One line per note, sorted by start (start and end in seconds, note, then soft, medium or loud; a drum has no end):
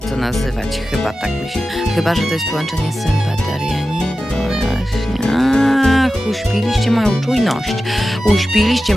0.01 0.31 A1 medium
0.01 0.21 C#3 medium
0.01 0.22 E3 medium
0.01 0.22 A3 medium
0.01 0.22 C#4 medium
0.01 0.22 G#4 medium
0.32 0.62 F#1 medium
0.32 0.44 C#3 medium
0.32 0.44 E3 medium
0.32 0.44 A3 medium
0.32 0.44 C#4 medium
0.32 0.44 G#4 medium
0.50 0.62 A3 soft
0.50 0.62 C#4 soft
0.50 0.62 G#4 medium
0.62 0.93 E1 medium
0.62 0.82 C#3 medium
0.62 0.83 E3 medium
0.62 0.83 A3 medium
0.62 0.83 C#4 medium
0.62 0.83 G#4 medium
0.66 0.82 C#5 medium
0.83 0.98 D5 medium
0.93 1.24 E2 medium
0.93 1.05 C#3 medium
0.93 1.05 E3 medium
0.93 1.05 A3 medium
0.93 1.05 C#4 medium
0.93 1.05 G#4 medium
0.93 1.14 E5 medium
1.15 1.28 F#5 loud
1.24 1.42 C#2 medium
1.24 1.44 C#3 medium
1.24 1.44 G#3 medium
1.24 1.44 B3 medium
1.24 1.44 F4 medium
1.24 1.44 G#4 medium
1.24 1.47 F5 medium
1.43 1.59 F#5 medium
1.43 muted upright bass stroke soft
1.54 1.72 F2 medium
1.54 1.65 C#3 medium
1.54 1.66 G#3 medium
1.54 1.66 B3 medium
1.54 1.66 F4 loud
1.54 1.66 G#4 loud
1.54 1.78 G#5 medium
1.72 1.85 B3 soft
1.72 1.85 F4 medium
1.72 1.85 G#4 medium
1.72 muted upright bass stroke soft
1.77 1.91 A5 loud
1.85 2.15 G#2 medium
1.85 2.05 C#3 medium
1.85 2.05 G#3 medium
1.85 2.06 B3 medium
1.85 2.06 F4 medium
1.85 2.05 G#4 medium
1.89 2.09 G#5 medium
2.07 2.22 B5 medium
2.15 2.46 G2 loud
2.15 2.27 C#3 medium
2.15 2.27 G#3 medium
2.15 2.27 B3 medium
2.15 2.27 F4 medium
2.15 2.27 G#4 medium
2.20 2.37 C#6 loud
2.38 2.51 A#5 medium
2.46 2.76 F#2 medium
2.46 2.66 C#3 medium
2.46 2.66 E3 medium
2.46 2.67 A3 medium
2.46 2.67 C#4 medium
2.46 2.67 F#4 medium
2.46 2.62 B5 medium
2.60 2.71 C#6 medium
2.69 2.81 B5 medium
2.77 3.07 A2 medium
2.77 2.88 C#3 medium
2.77 2.88 E3 medium
2.77 2.88 A3 medium
2.77 2.88 C#4 medium
2.77 2.89 F#4 medium
2.77 2.97 A5 medium
2.94 3.06 A3 soft
2.94 3.06 C#4 medium
2.94 3.07 F#4 medium
2.98 3.11 G#5 medium
3.06 3.38 G#2 medium
3.06 3.27 C#3 medium
3.06 3.27 E3 medium
3.06 3.27 A3 medium
3.06 3.27 C#4 medium
3.06 3.28 F#4 medium
3.06 3.22 A5 loud
3.20 3.32 G#5 medium
3.30 3.41 A5 medium
3.38 3.68 F#2 medium
3.38 3.49 C#3 medium
3.38 3.49 E3 medium
3.38 3.49 A3 medium
3.38 3.49 C#4 medium
3.38 3.50 F#4 medium
3.38 3.58 B5 loud
3.59 3.72 A5 medium
3.68 3.98 E2 medium
3.68 3.88 E3 medium
3.68 3.89 B3 medium
3.68 3.89 D4 medium
3.68 3.89 G#4 medium
3.68 3.87 G#5 medium
3.88 4.02 A5 loud
3.99 4.29 D2 medium
3.99 4.11 E3 medium
3.99 4.11 B3 medium
3.99 4.11 D4 medium
3.99 4.11 G#4 medium
3.99 4.19 F#5 medium
4.18 4.29 B3 soft
4.18 4.29 D4 medium
4.18 4.29 G#4 medium
4.18 4.33 D#5 medium
4.29 4.59 B1 medium
4.29 4.50 E3 medium
4.29 4.50 B3 medium
4.29 4.50 D4 medium
4.29 4.50 G#4 medium
4.29 4.49 E5 medium
4.49 4.64 D#5 medium
4.61 4.91 G#1 medium
4.61 4.72 E3 medium
4.61 4.72 B3 medium
4.61 4.72 D4 medium
4.61 4.72 G#4 medium
4.61 4.82 D5 medium
4.80 5.53 B4 medium
4.92 5.21 A1 medium
4.92 5.11 C#3 medium
4.92 5.11 E3 medium
4.92 5.12 A3 medium
4.92 5.12 C#4 medium
4.92 5.12 G#4 medium
5.21 5.51 B1 medium
5.21 5.33 C#3 medium
5.21 5.33 E3 medium
5.21 5.33 A3 loud
5.21 5.33 C#4 loud
5.21 5.33 G#4 medium
5.40 5.52 A3 soft
5.40 5.53 C#4 medium
5.40 5.52 G#4 medium
5.53 5.70 A1 medium
5.53 5.72 C#3 medium
5.53 5.73 E3 medium
5.53 5.73 A3 medium
5.53 5.73 C#4 medium
5.53 5.73 G#4 medium
5.72 muted upright bass stroke soft
5.83 6.14 E2 loud
5.83 5.94 C#3 medium
5.83 5.94 E3 medium
5.83 5.94 A3 loud
5.83 5.94 C#4 loud
5.83 5.95 G#4 loud
6.02 6.17 C#5 medium
6.14 6.44 F#2 medium
6.14 6.33 A3 medium
6.14 6.34 D4 medium
6.14 6.34 F#4 medium
6.14 6.34 B4 medium
6.14 6.33 D5 medium
6.34 6.48 E5 medium
6.44 6.74 G#2 medium
6.44 6.55 A3 medium
6.44 6.55 D4 medium
6.44 6.56 F#4 medium
6.44 6.56 B4 loud
6.44 6.63 F5 medium
6.62 6.75 D4 soft
6.62 6.75 F#4 soft
6.62 6.74 B4 medium
6.62 6.79 G#5 loud
6.75 7.05 A2 medium
6.75 6.95 A3 medium
6.75 6.95 D4 medium
6.75 6.96 F#4 medium
6.75 6.96 B4 medium
6.75 6.94 F#5 medium
6.96 7.09 A4 medium
7.05 7.35 C#3 medium
7.05 7.16 A3 medium
7.05 7.16 D4 medium
7.05 7.17 F#4 medium
7.05 7.17 B4 loud
7.05 7.25 D5 medium
7.26 7.39 F#5 loud
7.36 7.56 B2 medium
7.36 7.66 B2 medium
7.36 7.56 F#3 medium
7.36 7.56 A3 medium
7.36 7.56 D4 medium
7.36 7.56 F#4 medium
7.36 7.55 E5 medium
7.56 7.70 F#5 loud
7.66 7.96 A2 loud
7.66 7.78 B2 medium
7.66 7.78 F#3 medium
7.66 7.78 A3 medium
7.66 7.78 D4 medium
7.66 7.78 F#4 loud
7.66 7.85 G5 medium
7.85 7.97 A3 soft
7.85 7.97 D4 medium
7.85 7.97 F#4 medium
7.85 8.01 G#5 medium
7.97 8.27 G#2 medium
7.97 8.17 B2 medium
7.97 8.17 F#3 medium
7.97 8.17 A3 medium
7.97 8.17 D4 medium
7.97 8.17 F#4 medium
7.97 8.16 A5 medium
8.17 8.32 B5 loud
8.27 8.58 F#2 loud
8.27 8.38 B2 medium
8.27 8.38 F#3 medium
8.27 8.39 A3 loud
8.27 8.39 D4 medium
8.27 8.39 F#4 loud
8.27 8.47 C#6 loud
8.49 8.63 A#5 loud
8.58 8.88 E2 medium
8.58 8.78 E3 medium
8.58 8.78 B3 medium
8.58 8.78 D4 medium
8.58 8.78 G#4 medium
8.58 8.72 B5 loud
8.70 8.83 A5 medium
8.81 8.93 B5 medium
8.89 8.95 D2 loud
8.89 8.95 E3 medium
8.89 8.95 B3 medium
8.89 8.95 D4 loud
8.89 8.95 G#4 loud
8.89 8.95 C#6 loud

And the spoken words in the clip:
to nazywać. Chyba tak mi się. Chyba, że to jest połączenie sympaterianizmu. No właśnie. Ach, uśpiliście moją czujność. Uśpiliście